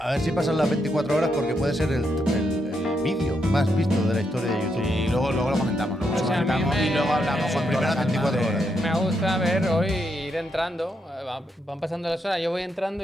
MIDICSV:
0, 0, Header, 1, 5, 480
1, 0, Start_track
1, 0, Tempo, 468384
1, 175, Time_signature, 7, 3, 24, 8
1, 13335, End_track
2, 0, Start_track
2, 0, Title_t, "Twelve-string acoustic guitar"
2, 0, Program_c, 0, 25
2, 168, Note_on_c, 0, 65, 77
2, 333, Note_off_c, 0, 65, 0
2, 408, Note_on_c, 0, 63, 64
2, 573, Note_off_c, 0, 63, 0
2, 650, Note_on_c, 0, 61, 82
2, 813, Note_off_c, 0, 61, 0
2, 888, Note_on_c, 0, 63, 66
2, 1051, Note_off_c, 0, 63, 0
2, 1125, Note_on_c, 0, 63, 70
2, 1289, Note_off_c, 0, 63, 0
2, 1363, Note_on_c, 0, 65, 68
2, 1527, Note_off_c, 0, 65, 0
2, 1598, Note_on_c, 0, 63, 71
2, 1927, Note_off_c, 0, 63, 0
2, 2078, Note_on_c, 0, 61, 66
2, 2243, Note_off_c, 0, 61, 0
2, 2317, Note_on_c, 0, 63, 80
2, 2646, Note_off_c, 0, 63, 0
2, 2795, Note_on_c, 0, 67, 70
2, 3124, Note_off_c, 0, 67, 0
2, 3277, Note_on_c, 0, 67, 74
2, 3441, Note_off_c, 0, 67, 0
2, 3514, Note_on_c, 0, 64, 80
2, 3679, Note_off_c, 0, 64, 0
2, 3754, Note_on_c, 0, 62, 67
2, 3919, Note_off_c, 0, 62, 0
2, 4001, Note_on_c, 0, 61, 81
2, 4164, Note_off_c, 0, 61, 0
2, 4239, Note_on_c, 0, 62, 70
2, 4403, Note_off_c, 0, 62, 0
2, 4476, Note_on_c, 0, 62, 75
2, 4641, Note_off_c, 0, 62, 0
2, 4717, Note_on_c, 0, 64, 69
2, 4881, Note_off_c, 0, 64, 0
2, 4957, Note_on_c, 0, 62, 70
2, 5286, Note_off_c, 0, 62, 0
2, 5445, Note_on_c, 0, 61, 67
2, 5607, Note_off_c, 0, 61, 0
2, 5680, Note_on_c, 0, 62, 80
2, 6009, Note_off_c, 0, 62, 0
2, 6165, Note_on_c, 0, 66, 75
2, 6493, Note_off_c, 0, 66, 0
2, 6646, Note_on_c, 0, 66, 68
2, 6809, Note_off_c, 0, 66, 0
2, 6885, Note_on_c, 0, 59, 62
2, 6926, Note_on_c, 0, 63, 65
2, 6967, Note_on_c, 0, 66, 61
2, 7004, Note_off_c, 0, 66, 0
2, 7008, Note_on_c, 0, 71, 61
2, 10191, Note_off_c, 0, 59, 0
2, 10212, Note_off_c, 0, 63, 0
2, 10252, Note_off_c, 0, 71, 0
2, 13335, End_track
3, 0, Start_track
3, 0, Title_t, "Tine electric piano"
3, 0, Program_c, 1, 4
3, 160, Note_on_c, 1, 58, 78
3, 165, Note_on_c, 1, 63, 71
3, 170, Note_on_c, 1, 68, 79
3, 380, Note_off_c, 1, 58, 0
3, 383, Note_off_c, 1, 63, 0
3, 385, Note_off_c, 1, 68, 0
3, 398, Note_on_c, 1, 58, 73
3, 405, Note_on_c, 1, 63, 70
3, 409, Note_on_c, 1, 68, 86
3, 1044, Note_off_c, 1, 58, 0
3, 1048, Note_off_c, 1, 63, 0
3, 1050, Note_off_c, 1, 68, 0
3, 1116, Note_on_c, 1, 58, 84
3, 1122, Note_on_c, 1, 63, 74
3, 1125, Note_on_c, 1, 68, 92
3, 1229, Note_off_c, 1, 58, 0
3, 1232, Note_off_c, 1, 63, 0
3, 1233, Note_off_c, 1, 68, 0
3, 1241, Note_on_c, 1, 58, 88
3, 1246, Note_on_c, 1, 63, 78
3, 1253, Note_on_c, 1, 68, 97
3, 1777, Note_off_c, 1, 58, 0
3, 1780, Note_off_c, 1, 63, 0
3, 1783, Note_off_c, 1, 68, 0
3, 1838, Note_on_c, 1, 58, 75
3, 1845, Note_on_c, 1, 63, 67
3, 1849, Note_on_c, 1, 67, 86
3, 2055, Note_off_c, 1, 58, 0
3, 2058, Note_off_c, 1, 63, 0
3, 2060, Note_off_c, 1, 67, 0
3, 2079, Note_on_c, 1, 58, 75
3, 2086, Note_on_c, 1, 63, 72
3, 2087, Note_on_c, 1, 67, 87
3, 2722, Note_off_c, 1, 58, 0
3, 2725, Note_off_c, 1, 63, 0
3, 2726, Note_off_c, 1, 67, 0
3, 2789, Note_on_c, 1, 58, 84
3, 2796, Note_on_c, 1, 63, 77
3, 2800, Note_on_c, 1, 67, 90
3, 2902, Note_off_c, 1, 58, 0
3, 2905, Note_off_c, 1, 63, 0
3, 2907, Note_off_c, 1, 67, 0
3, 2915, Note_on_c, 1, 58, 87
3, 2920, Note_on_c, 1, 63, 86
3, 2924, Note_on_c, 1, 67, 96
3, 3452, Note_off_c, 1, 58, 0
3, 3455, Note_off_c, 1, 63, 0
3, 3457, Note_off_c, 1, 67, 0
3, 3517, Note_on_c, 1, 54, 83
3, 3523, Note_on_c, 1, 59, 72
3, 3526, Note_on_c, 1, 64, 85
3, 3732, Note_off_c, 1, 54, 0
3, 3735, Note_off_c, 1, 59, 0
3, 3737, Note_off_c, 1, 64, 0
3, 3761, Note_on_c, 1, 54, 83
3, 3766, Note_on_c, 1, 59, 73
3, 3772, Note_on_c, 1, 64, 81
3, 4402, Note_off_c, 1, 54, 0
3, 4405, Note_off_c, 1, 59, 0
3, 4408, Note_off_c, 1, 64, 0
3, 4468, Note_on_c, 1, 54, 82
3, 4475, Note_on_c, 1, 59, 77
3, 4479, Note_on_c, 1, 64, 90
3, 4575, Note_off_c, 1, 54, 0
3, 4579, Note_off_c, 1, 59, 0
3, 4583, Note_off_c, 1, 64, 0
3, 4588, Note_on_c, 1, 54, 87
3, 4592, Note_on_c, 1, 59, 83
3, 4595, Note_on_c, 1, 64, 99
3, 5129, Note_off_c, 1, 54, 0
3, 5131, Note_off_c, 1, 59, 0
3, 5133, Note_off_c, 1, 64, 0
3, 5190, Note_on_c, 1, 54, 75
3, 5191, Note_on_c, 1, 59, 70
3, 5198, Note_on_c, 1, 64, 81
3, 5409, Note_off_c, 1, 54, 0
3, 5410, Note_off_c, 1, 59, 0
3, 5413, Note_off_c, 1, 64, 0
3, 5422, Note_on_c, 1, 54, 80
3, 5427, Note_on_c, 1, 59, 75
3, 5429, Note_on_c, 1, 64, 83
3, 6076, Note_off_c, 1, 54, 0
3, 6078, Note_off_c, 1, 59, 0
3, 6079, Note_off_c, 1, 64, 0
3, 6149, Note_on_c, 1, 54, 84
3, 6156, Note_on_c, 1, 59, 72
3, 6162, Note_on_c, 1, 64, 90
3, 6257, Note_off_c, 1, 54, 0
3, 6261, Note_off_c, 1, 59, 0
3, 6269, Note_off_c, 1, 64, 0
3, 6269, Note_on_c, 1, 54, 86
3, 6273, Note_on_c, 1, 59, 76
3, 6281, Note_on_c, 1, 64, 95
3, 6813, Note_off_c, 1, 54, 0
3, 6815, Note_off_c, 1, 59, 0
3, 6819, Note_off_c, 1, 64, 0
3, 6866, Note_on_c, 1, 54, 69
3, 6888, Note_on_c, 1, 59, 67
3, 6907, Note_on_c, 1, 63, 75
3, 10181, Note_off_c, 1, 54, 0
3, 10192, Note_off_c, 1, 59, 0
3, 10202, Note_off_c, 1, 63, 0
3, 13335, End_track
4, 0, Start_track
4, 0, Title_t, "Fingered electric bass"
4, 0, Program_c, 2, 33
4, 173, Note_on_c, 2, 35, 87
4, 898, Note_off_c, 2, 35, 0
4, 1608, Note_on_c, 2, 35, 80
4, 1788, Note_off_c, 2, 35, 0
4, 1849, Note_on_c, 2, 39, 79
4, 2572, Note_off_c, 2, 39, 0
4, 3282, Note_on_c, 2, 39, 79
4, 3462, Note_off_c, 2, 39, 0
4, 3522, Note_on_c, 2, 43, 98
4, 4248, Note_off_c, 2, 43, 0
4, 4961, Note_on_c, 2, 40, 86
4, 5143, Note_off_c, 2, 40, 0
4, 5202, Note_on_c, 2, 38, 88
4, 5931, Note_off_c, 2, 38, 0
4, 6645, Note_on_c, 2, 37, 79
4, 6827, Note_off_c, 2, 37, 0
4, 6883, Note_on_c, 2, 35, 83
4, 10190, Note_off_c, 2, 35, 0
4, 13335, End_track
5, 0, Start_track
5, 0, Title_t, "Drums"
5, 170, Note_on_c, 9, 42, 72
5, 173, Note_on_c, 9, 36, 98
5, 272, Note_off_c, 9, 42, 0
5, 275, Note_off_c, 9, 36, 0
5, 412, Note_on_c, 9, 42, 53
5, 514, Note_off_c, 9, 42, 0
5, 647, Note_on_c, 9, 38, 100
5, 647, Note_on_c, 9, 42, 75
5, 749, Note_off_c, 9, 38, 0
5, 749, Note_off_c, 9, 42, 0
5, 884, Note_on_c, 9, 42, 60
5, 987, Note_off_c, 9, 42, 0
5, 1123, Note_on_c, 9, 42, 79
5, 1226, Note_off_c, 9, 42, 0
5, 1366, Note_on_c, 9, 42, 58
5, 1469, Note_off_c, 9, 42, 0
5, 1607, Note_on_c, 9, 36, 64
5, 1611, Note_on_c, 9, 42, 57
5, 1709, Note_off_c, 9, 36, 0
5, 1713, Note_off_c, 9, 42, 0
5, 1846, Note_on_c, 9, 36, 98
5, 1847, Note_on_c, 9, 42, 78
5, 1948, Note_off_c, 9, 36, 0
5, 1949, Note_off_c, 9, 42, 0
5, 2090, Note_on_c, 9, 42, 55
5, 2192, Note_off_c, 9, 42, 0
5, 2323, Note_on_c, 9, 38, 104
5, 2323, Note_on_c, 9, 42, 77
5, 2426, Note_off_c, 9, 38, 0
5, 2426, Note_off_c, 9, 42, 0
5, 2567, Note_on_c, 9, 42, 56
5, 2669, Note_off_c, 9, 42, 0
5, 2805, Note_on_c, 9, 42, 72
5, 2908, Note_off_c, 9, 42, 0
5, 3046, Note_on_c, 9, 42, 51
5, 3148, Note_off_c, 9, 42, 0
5, 3281, Note_on_c, 9, 36, 63
5, 3284, Note_on_c, 9, 42, 54
5, 3383, Note_off_c, 9, 36, 0
5, 3387, Note_off_c, 9, 42, 0
5, 3520, Note_on_c, 9, 36, 103
5, 3523, Note_on_c, 9, 42, 72
5, 3623, Note_off_c, 9, 36, 0
5, 3625, Note_off_c, 9, 42, 0
5, 3762, Note_on_c, 9, 38, 29
5, 3762, Note_on_c, 9, 42, 51
5, 3865, Note_off_c, 9, 38, 0
5, 3865, Note_off_c, 9, 42, 0
5, 4002, Note_on_c, 9, 38, 98
5, 4002, Note_on_c, 9, 42, 73
5, 4104, Note_off_c, 9, 38, 0
5, 4104, Note_off_c, 9, 42, 0
5, 4239, Note_on_c, 9, 42, 59
5, 4341, Note_off_c, 9, 42, 0
5, 4478, Note_on_c, 9, 42, 76
5, 4581, Note_off_c, 9, 42, 0
5, 4721, Note_on_c, 9, 42, 56
5, 4824, Note_off_c, 9, 42, 0
5, 4958, Note_on_c, 9, 36, 64
5, 4961, Note_on_c, 9, 42, 54
5, 5061, Note_off_c, 9, 36, 0
5, 5064, Note_off_c, 9, 42, 0
5, 5200, Note_on_c, 9, 36, 103
5, 5201, Note_on_c, 9, 42, 74
5, 5302, Note_off_c, 9, 36, 0
5, 5303, Note_off_c, 9, 42, 0
5, 5440, Note_on_c, 9, 36, 67
5, 5442, Note_on_c, 9, 42, 51
5, 5542, Note_off_c, 9, 36, 0
5, 5544, Note_off_c, 9, 42, 0
5, 5681, Note_on_c, 9, 38, 98
5, 5681, Note_on_c, 9, 42, 76
5, 5784, Note_off_c, 9, 38, 0
5, 5784, Note_off_c, 9, 42, 0
5, 5920, Note_on_c, 9, 38, 31
5, 5920, Note_on_c, 9, 42, 63
5, 6023, Note_off_c, 9, 38, 0
5, 6023, Note_off_c, 9, 42, 0
5, 6163, Note_on_c, 9, 36, 94
5, 6164, Note_on_c, 9, 38, 56
5, 6265, Note_off_c, 9, 36, 0
5, 6266, Note_off_c, 9, 38, 0
5, 6284, Note_on_c, 9, 38, 50
5, 6386, Note_off_c, 9, 38, 0
5, 6403, Note_on_c, 9, 48, 66
5, 6505, Note_off_c, 9, 48, 0
5, 6521, Note_on_c, 9, 47, 64
5, 6624, Note_off_c, 9, 47, 0
5, 6644, Note_on_c, 9, 45, 78
5, 6746, Note_off_c, 9, 45, 0
5, 6766, Note_on_c, 9, 43, 81
5, 6869, Note_off_c, 9, 43, 0
5, 6883, Note_on_c, 9, 49, 82
5, 6885, Note_on_c, 9, 36, 87
5, 6985, Note_off_c, 9, 49, 0
5, 6987, Note_off_c, 9, 36, 0
5, 7129, Note_on_c, 9, 43, 39
5, 7220, Note_on_c, 9, 38, 40
5, 7232, Note_off_c, 9, 43, 0
5, 7308, Note_on_c, 9, 43, 48
5, 7322, Note_off_c, 9, 38, 0
5, 7394, Note_on_c, 9, 38, 50
5, 7411, Note_off_c, 9, 43, 0
5, 7483, Note_on_c, 9, 43, 47
5, 7496, Note_off_c, 9, 38, 0
5, 7568, Note_on_c, 9, 38, 52
5, 7585, Note_off_c, 9, 43, 0
5, 7654, Note_on_c, 9, 43, 53
5, 7671, Note_off_c, 9, 38, 0
5, 7742, Note_on_c, 9, 38, 48
5, 7756, Note_off_c, 9, 43, 0
5, 7831, Note_on_c, 9, 43, 49
5, 7844, Note_off_c, 9, 38, 0
5, 7915, Note_on_c, 9, 38, 57
5, 7934, Note_off_c, 9, 43, 0
5, 8004, Note_on_c, 9, 43, 55
5, 8018, Note_off_c, 9, 38, 0
5, 8094, Note_on_c, 9, 38, 55
5, 8107, Note_off_c, 9, 43, 0
5, 8179, Note_on_c, 9, 43, 55
5, 8196, Note_off_c, 9, 38, 0
5, 8271, Note_on_c, 9, 38, 59
5, 8282, Note_off_c, 9, 43, 0
5, 8355, Note_on_c, 9, 43, 54
5, 8374, Note_off_c, 9, 38, 0
5, 8440, Note_on_c, 9, 38, 59
5, 8458, Note_off_c, 9, 43, 0
5, 8533, Note_on_c, 9, 43, 61
5, 8543, Note_off_c, 9, 38, 0
5, 8619, Note_on_c, 9, 38, 64
5, 8635, Note_off_c, 9, 43, 0
5, 8709, Note_on_c, 9, 43, 67
5, 8722, Note_off_c, 9, 38, 0
5, 8795, Note_on_c, 9, 38, 66
5, 8811, Note_off_c, 9, 43, 0
5, 8883, Note_on_c, 9, 43, 63
5, 8898, Note_off_c, 9, 38, 0
5, 8972, Note_on_c, 9, 38, 72
5, 8986, Note_off_c, 9, 43, 0
5, 9060, Note_on_c, 9, 43, 70
5, 9075, Note_off_c, 9, 38, 0
5, 9150, Note_on_c, 9, 38, 70
5, 9163, Note_off_c, 9, 43, 0
5, 9237, Note_on_c, 9, 43, 71
5, 9253, Note_off_c, 9, 38, 0
5, 9326, Note_on_c, 9, 38, 76
5, 9339, Note_off_c, 9, 43, 0
5, 9412, Note_on_c, 9, 43, 75
5, 9429, Note_off_c, 9, 38, 0
5, 9501, Note_on_c, 9, 38, 75
5, 9515, Note_off_c, 9, 43, 0
5, 9589, Note_on_c, 9, 43, 76
5, 9603, Note_off_c, 9, 38, 0
5, 9677, Note_on_c, 9, 38, 75
5, 9692, Note_off_c, 9, 43, 0
5, 9762, Note_on_c, 9, 43, 78
5, 9779, Note_off_c, 9, 38, 0
5, 9852, Note_on_c, 9, 38, 82
5, 9864, Note_off_c, 9, 43, 0
5, 9942, Note_on_c, 9, 43, 85
5, 9954, Note_off_c, 9, 38, 0
5, 10044, Note_off_c, 9, 43, 0
5, 10133, Note_on_c, 9, 49, 91
5, 10136, Note_on_c, 9, 36, 99
5, 10235, Note_off_c, 9, 49, 0
5, 10238, Note_off_c, 9, 36, 0
5, 13335, End_track
0, 0, End_of_file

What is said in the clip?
a ver si pasan las 24 horas, porque puede ser el, el- el vídeo más visto de la historia de YouTube. Y luego, luego lo comentamos, luego O lo sea, comentamos me- y luego hablamos con toda la primeras calma 24 de- horas. Me gusta ver hoy ir entrando, eh, va- van pasando las horas, yo voy entrando